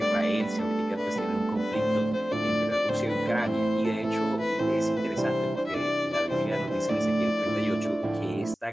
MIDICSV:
0, 0, Header, 1, 3, 480
1, 0, Start_track
1, 0, Tempo, 381679
1, 20, Time_signature, 9, 3, 24, 8
1, 10741, End_track
2, 0, Start_track
2, 0, Title_t, "Fiddle"
2, 0, Program_c, 0, 110
2, 3, Note_on_c, 0, 74, 103
2, 246, Note_off_c, 0, 74, 0
2, 276, Note_on_c, 0, 74, 75
2, 505, Note_on_c, 0, 71, 78
2, 524, Note_off_c, 0, 74, 0
2, 739, Note_on_c, 0, 69, 87
2, 758, Note_off_c, 0, 71, 0
2, 1213, Note_off_c, 0, 69, 0
2, 1221, Note_on_c, 0, 71, 84
2, 1487, Note_on_c, 0, 69, 79
2, 1506, Note_off_c, 0, 71, 0
2, 1960, Note_off_c, 0, 69, 0
2, 1976, Note_on_c, 0, 71, 86
2, 2178, Note_on_c, 0, 72, 103
2, 2196, Note_off_c, 0, 71, 0
2, 2665, Note_off_c, 0, 72, 0
2, 2681, Note_on_c, 0, 72, 82
2, 2921, Note_on_c, 0, 74, 101
2, 2940, Note_off_c, 0, 72, 0
2, 3397, Note_off_c, 0, 74, 0
2, 3413, Note_on_c, 0, 74, 91
2, 3635, Note_on_c, 0, 72, 96
2, 3654, Note_off_c, 0, 74, 0
2, 3873, Note_off_c, 0, 72, 0
2, 3880, Note_on_c, 0, 71, 84
2, 4114, Note_on_c, 0, 72, 79
2, 4133, Note_off_c, 0, 71, 0
2, 4259, Note_off_c, 0, 72, 0
2, 4266, Note_on_c, 0, 74, 70
2, 4360, Note_on_c, 0, 72, 95
2, 4379, Note_off_c, 0, 74, 0
2, 4834, Note_on_c, 0, 69, 78
2, 4853, Note_off_c, 0, 72, 0
2, 5043, Note_off_c, 0, 69, 0
2, 5051, Note_on_c, 0, 69, 89
2, 5508, Note_off_c, 0, 69, 0
2, 5531, Note_on_c, 0, 71, 96
2, 5772, Note_on_c, 0, 72, 85
2, 5791, Note_off_c, 0, 71, 0
2, 6245, Note_on_c, 0, 71, 79
2, 6264, Note_off_c, 0, 72, 0
2, 6512, Note_on_c, 0, 72, 95
2, 6531, Note_off_c, 0, 71, 0
2, 6990, Note_off_c, 0, 72, 0
2, 6998, Note_on_c, 0, 72, 64
2, 7118, Note_off_c, 0, 72, 0
2, 7126, Note_on_c, 0, 76, 68
2, 7215, Note_on_c, 0, 74, 107
2, 7234, Note_off_c, 0, 76, 0
2, 7699, Note_off_c, 0, 74, 0
2, 7707, Note_on_c, 0, 74, 99
2, 7910, Note_off_c, 0, 74, 0
2, 7918, Note_on_c, 0, 72, 88
2, 8163, Note_off_c, 0, 72, 0
2, 8187, Note_on_c, 0, 71, 82
2, 8407, Note_off_c, 0, 71, 0
2, 8416, Note_on_c, 0, 72, 84
2, 8659, Note_on_c, 0, 74, 87
2, 8678, Note_off_c, 0, 72, 0
2, 10351, Note_off_c, 0, 74, 0
2, 10741, End_track
3, 0, Start_track
3, 0, Title_t, "Steel-string acoustic guitar"
3, 0, Program_c, 1, 25
3, 14, Note_on_c, 1, 55, 58
3, 21, Note_on_c, 1, 57, 67
3, 26, Note_on_c, 1, 62, 69
3, 27, Note_on_c, 1, 59, 61
3, 475, Note_off_c, 1, 55, 0
3, 490, Note_on_c, 1, 55, 58
3, 495, Note_off_c, 1, 57, 0
3, 496, Note_off_c, 1, 59, 0
3, 500, Note_on_c, 1, 57, 57
3, 511, Note_on_c, 1, 59, 56
3, 516, Note_off_c, 1, 62, 0
3, 521, Note_on_c, 1, 62, 55
3, 723, Note_off_c, 1, 62, 0
3, 729, Note_off_c, 1, 59, 0
3, 730, Note_off_c, 1, 57, 0
3, 732, Note_off_c, 1, 55, 0
3, 739, Note_on_c, 1, 62, 65
3, 744, Note_on_c, 1, 59, 51
3, 745, Note_on_c, 1, 57, 50
3, 756, Note_on_c, 1, 55, 49
3, 1215, Note_off_c, 1, 62, 0
3, 1219, Note_off_c, 1, 59, 0
3, 1220, Note_on_c, 1, 62, 52
3, 1234, Note_off_c, 1, 55, 0
3, 1235, Note_on_c, 1, 59, 42
3, 1245, Note_off_c, 1, 57, 0
3, 1250, Note_on_c, 1, 57, 40
3, 1447, Note_off_c, 1, 57, 0
3, 1453, Note_on_c, 1, 55, 66
3, 1457, Note_off_c, 1, 59, 0
3, 1457, Note_off_c, 1, 62, 0
3, 1462, Note_on_c, 1, 57, 70
3, 1472, Note_on_c, 1, 59, 76
3, 1476, Note_on_c, 1, 62, 78
3, 1933, Note_off_c, 1, 55, 0
3, 1948, Note_on_c, 1, 55, 55
3, 1952, Note_off_c, 1, 57, 0
3, 1952, Note_off_c, 1, 59, 0
3, 1954, Note_off_c, 1, 62, 0
3, 1957, Note_on_c, 1, 57, 51
3, 1966, Note_on_c, 1, 59, 55
3, 1972, Note_on_c, 1, 62, 61
3, 2178, Note_off_c, 1, 57, 0
3, 2181, Note_off_c, 1, 55, 0
3, 2181, Note_on_c, 1, 38, 68
3, 2183, Note_on_c, 1, 45, 72
3, 2189, Note_off_c, 1, 62, 0
3, 2190, Note_off_c, 1, 59, 0
3, 2193, Note_on_c, 1, 57, 67
3, 2194, Note_on_c, 1, 53, 62
3, 2196, Note_on_c, 1, 60, 62
3, 2204, Note_on_c, 1, 62, 78
3, 2648, Note_off_c, 1, 53, 0
3, 2662, Note_off_c, 1, 57, 0
3, 2663, Note_on_c, 1, 53, 47
3, 2667, Note_off_c, 1, 38, 0
3, 2667, Note_on_c, 1, 57, 47
3, 2668, Note_off_c, 1, 45, 0
3, 2674, Note_off_c, 1, 60, 0
3, 2679, Note_off_c, 1, 62, 0
3, 2679, Note_on_c, 1, 60, 61
3, 2696, Note_on_c, 1, 62, 57
3, 2890, Note_off_c, 1, 60, 0
3, 2892, Note_off_c, 1, 62, 0
3, 2899, Note_off_c, 1, 53, 0
3, 2901, Note_off_c, 1, 57, 0
3, 2905, Note_on_c, 1, 60, 62
3, 2908, Note_on_c, 1, 62, 67
3, 2911, Note_on_c, 1, 53, 54
3, 2914, Note_on_c, 1, 57, 49
3, 2919, Note_on_c, 1, 45, 51
3, 2922, Note_on_c, 1, 38, 42
3, 3373, Note_off_c, 1, 62, 0
3, 3388, Note_on_c, 1, 62, 46
3, 3392, Note_off_c, 1, 53, 0
3, 3396, Note_off_c, 1, 45, 0
3, 3397, Note_off_c, 1, 38, 0
3, 3400, Note_off_c, 1, 60, 0
3, 3405, Note_on_c, 1, 60, 51
3, 3414, Note_off_c, 1, 57, 0
3, 3419, Note_on_c, 1, 57, 39
3, 3422, Note_on_c, 1, 53, 43
3, 3622, Note_off_c, 1, 57, 0
3, 3622, Note_off_c, 1, 62, 0
3, 3623, Note_off_c, 1, 53, 0
3, 3628, Note_on_c, 1, 38, 66
3, 3630, Note_off_c, 1, 60, 0
3, 3635, Note_on_c, 1, 45, 65
3, 3637, Note_on_c, 1, 57, 82
3, 3638, Note_on_c, 1, 53, 72
3, 3647, Note_on_c, 1, 60, 76
3, 3652, Note_on_c, 1, 62, 60
3, 4094, Note_off_c, 1, 53, 0
3, 4103, Note_off_c, 1, 57, 0
3, 4109, Note_on_c, 1, 53, 55
3, 4110, Note_off_c, 1, 38, 0
3, 4114, Note_off_c, 1, 45, 0
3, 4118, Note_on_c, 1, 57, 59
3, 4122, Note_off_c, 1, 60, 0
3, 4123, Note_off_c, 1, 62, 0
3, 4127, Note_on_c, 1, 60, 54
3, 4143, Note_on_c, 1, 62, 54
3, 4342, Note_off_c, 1, 53, 0
3, 4342, Note_off_c, 1, 57, 0
3, 4342, Note_off_c, 1, 60, 0
3, 4342, Note_on_c, 1, 45, 61
3, 4352, Note_on_c, 1, 52, 67
3, 4354, Note_off_c, 1, 62, 0
3, 4357, Note_on_c, 1, 60, 61
3, 4358, Note_on_c, 1, 57, 75
3, 4359, Note_on_c, 1, 64, 76
3, 4827, Note_off_c, 1, 45, 0
3, 4832, Note_off_c, 1, 52, 0
3, 4835, Note_off_c, 1, 57, 0
3, 4837, Note_on_c, 1, 52, 56
3, 4844, Note_off_c, 1, 60, 0
3, 4849, Note_on_c, 1, 60, 54
3, 4858, Note_on_c, 1, 57, 61
3, 4860, Note_off_c, 1, 64, 0
3, 4865, Note_on_c, 1, 64, 58
3, 5057, Note_off_c, 1, 64, 0
3, 5066, Note_off_c, 1, 52, 0
3, 5067, Note_off_c, 1, 57, 0
3, 5072, Note_off_c, 1, 60, 0
3, 5072, Note_on_c, 1, 64, 64
3, 5082, Note_on_c, 1, 57, 64
3, 5084, Note_on_c, 1, 60, 53
3, 5089, Note_on_c, 1, 52, 54
3, 5094, Note_on_c, 1, 45, 47
3, 5537, Note_off_c, 1, 64, 0
3, 5538, Note_off_c, 1, 57, 0
3, 5542, Note_on_c, 1, 64, 50
3, 5553, Note_on_c, 1, 57, 51
3, 5564, Note_off_c, 1, 45, 0
3, 5569, Note_off_c, 1, 60, 0
3, 5574, Note_on_c, 1, 60, 42
3, 5770, Note_off_c, 1, 60, 0
3, 5770, Note_on_c, 1, 45, 79
3, 5773, Note_off_c, 1, 52, 0
3, 5775, Note_off_c, 1, 57, 0
3, 5778, Note_on_c, 1, 52, 73
3, 5779, Note_off_c, 1, 64, 0
3, 5785, Note_on_c, 1, 60, 74
3, 5790, Note_on_c, 1, 57, 76
3, 5797, Note_on_c, 1, 64, 78
3, 6247, Note_off_c, 1, 52, 0
3, 6252, Note_on_c, 1, 52, 60
3, 6253, Note_off_c, 1, 60, 0
3, 6258, Note_off_c, 1, 57, 0
3, 6262, Note_off_c, 1, 45, 0
3, 6268, Note_on_c, 1, 60, 51
3, 6273, Note_on_c, 1, 57, 53
3, 6277, Note_off_c, 1, 64, 0
3, 6282, Note_on_c, 1, 64, 62
3, 6488, Note_off_c, 1, 52, 0
3, 6495, Note_on_c, 1, 48, 74
3, 6499, Note_off_c, 1, 64, 0
3, 6502, Note_off_c, 1, 60, 0
3, 6503, Note_on_c, 1, 52, 64
3, 6504, Note_off_c, 1, 57, 0
3, 6509, Note_on_c, 1, 55, 81
3, 6514, Note_on_c, 1, 64, 69
3, 6516, Note_on_c, 1, 62, 74
3, 6977, Note_off_c, 1, 52, 0
3, 6982, Note_on_c, 1, 52, 48
3, 6984, Note_off_c, 1, 48, 0
3, 6986, Note_off_c, 1, 55, 0
3, 6997, Note_off_c, 1, 62, 0
3, 7001, Note_on_c, 1, 55, 51
3, 7002, Note_on_c, 1, 62, 54
3, 7008, Note_off_c, 1, 64, 0
3, 7013, Note_on_c, 1, 64, 55
3, 7203, Note_off_c, 1, 64, 0
3, 7209, Note_off_c, 1, 62, 0
3, 7219, Note_off_c, 1, 52, 0
3, 7219, Note_on_c, 1, 64, 57
3, 7220, Note_off_c, 1, 55, 0
3, 7224, Note_on_c, 1, 62, 57
3, 7235, Note_on_c, 1, 55, 57
3, 7239, Note_on_c, 1, 52, 48
3, 7241, Note_on_c, 1, 48, 46
3, 7699, Note_off_c, 1, 64, 0
3, 7704, Note_on_c, 1, 64, 57
3, 7713, Note_off_c, 1, 62, 0
3, 7715, Note_off_c, 1, 55, 0
3, 7717, Note_off_c, 1, 48, 0
3, 7718, Note_on_c, 1, 62, 47
3, 7732, Note_on_c, 1, 55, 36
3, 7756, Note_off_c, 1, 52, 0
3, 7925, Note_on_c, 1, 48, 65
3, 7926, Note_off_c, 1, 55, 0
3, 7930, Note_off_c, 1, 62, 0
3, 7932, Note_on_c, 1, 52, 78
3, 7933, Note_off_c, 1, 64, 0
3, 7941, Note_on_c, 1, 55, 84
3, 7945, Note_on_c, 1, 62, 78
3, 7948, Note_on_c, 1, 64, 76
3, 8413, Note_off_c, 1, 52, 0
3, 8415, Note_off_c, 1, 55, 0
3, 8418, Note_on_c, 1, 52, 54
3, 8419, Note_off_c, 1, 48, 0
3, 8429, Note_off_c, 1, 62, 0
3, 8431, Note_on_c, 1, 55, 50
3, 8441, Note_off_c, 1, 64, 0
3, 8445, Note_on_c, 1, 62, 54
3, 8446, Note_on_c, 1, 64, 69
3, 8656, Note_off_c, 1, 52, 0
3, 8658, Note_on_c, 1, 38, 59
3, 8661, Note_off_c, 1, 62, 0
3, 8662, Note_off_c, 1, 64, 0
3, 8663, Note_off_c, 1, 55, 0
3, 8664, Note_on_c, 1, 45, 65
3, 8668, Note_on_c, 1, 57, 68
3, 8670, Note_on_c, 1, 53, 71
3, 8676, Note_on_c, 1, 62, 71
3, 8677, Note_on_c, 1, 64, 69
3, 9114, Note_off_c, 1, 53, 0
3, 9127, Note_off_c, 1, 57, 0
3, 9129, Note_on_c, 1, 53, 52
3, 9139, Note_off_c, 1, 62, 0
3, 9142, Note_on_c, 1, 57, 56
3, 9146, Note_off_c, 1, 38, 0
3, 9149, Note_off_c, 1, 45, 0
3, 9153, Note_off_c, 1, 64, 0
3, 9154, Note_on_c, 1, 62, 52
3, 9158, Note_on_c, 1, 64, 59
3, 9368, Note_off_c, 1, 64, 0
3, 9369, Note_off_c, 1, 62, 0
3, 9372, Note_off_c, 1, 53, 0
3, 9378, Note_off_c, 1, 57, 0
3, 9383, Note_on_c, 1, 64, 61
3, 9384, Note_on_c, 1, 62, 62
3, 9396, Note_on_c, 1, 57, 61
3, 9397, Note_on_c, 1, 45, 54
3, 9398, Note_on_c, 1, 53, 53
3, 9403, Note_on_c, 1, 38, 54
3, 9860, Note_off_c, 1, 62, 0
3, 9862, Note_off_c, 1, 64, 0
3, 9866, Note_off_c, 1, 57, 0
3, 9867, Note_on_c, 1, 64, 58
3, 9875, Note_off_c, 1, 45, 0
3, 9875, Note_off_c, 1, 53, 0
3, 9875, Note_on_c, 1, 62, 51
3, 9878, Note_off_c, 1, 38, 0
3, 9881, Note_on_c, 1, 57, 54
3, 9893, Note_on_c, 1, 53, 47
3, 10085, Note_off_c, 1, 53, 0
3, 10091, Note_off_c, 1, 57, 0
3, 10094, Note_on_c, 1, 38, 74
3, 10095, Note_off_c, 1, 62, 0
3, 10095, Note_off_c, 1, 64, 0
3, 10098, Note_on_c, 1, 45, 81
3, 10100, Note_on_c, 1, 53, 72
3, 10106, Note_on_c, 1, 57, 80
3, 10110, Note_on_c, 1, 62, 84
3, 10110, Note_on_c, 1, 64, 75
3, 10558, Note_off_c, 1, 53, 0
3, 10566, Note_off_c, 1, 57, 0
3, 10573, Note_on_c, 1, 53, 53
3, 10577, Note_off_c, 1, 62, 0
3, 10581, Note_on_c, 1, 57, 63
3, 10583, Note_off_c, 1, 38, 0
3, 10585, Note_off_c, 1, 45, 0
3, 10592, Note_on_c, 1, 62, 56
3, 10599, Note_off_c, 1, 64, 0
3, 10604, Note_on_c, 1, 64, 68
3, 10741, Note_off_c, 1, 53, 0
3, 10741, Note_off_c, 1, 57, 0
3, 10741, Note_off_c, 1, 62, 0
3, 10741, Note_off_c, 1, 64, 0
3, 10741, End_track
0, 0, End_of_file